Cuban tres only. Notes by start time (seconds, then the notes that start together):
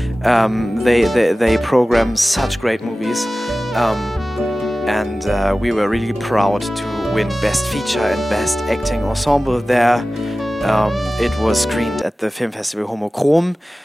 0.36 F#4
0.80 A4
1.02 D4 F#4 A4
1.47 D4 F#4 A4
1.91 F4 G4 B4
2.36 F4 G4 B4
3.04 E4
3.26 A4
3.49 D5
3.93 F#4
4.38 D5
4.60 D4
5.04 A4
5.27 D5
5.71 G4
6.16 C#5
6.60 E4
6.82 A4
7.05 D5
7.49 F#4
7.94 D5
8.16 D4
8.60 A4
8.83 D5
9.27 G4
9.72 C#5
10.16 E4
10.38 A4
10.61 D5
11.05 F#4
11.50 D5
11.72 D4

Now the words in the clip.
Um, they, they, they program such great movies. Um, and uh, we were really proud to win Best Feature and Best Acting Ensemble there. Um, it was screened at the film festival Homochrom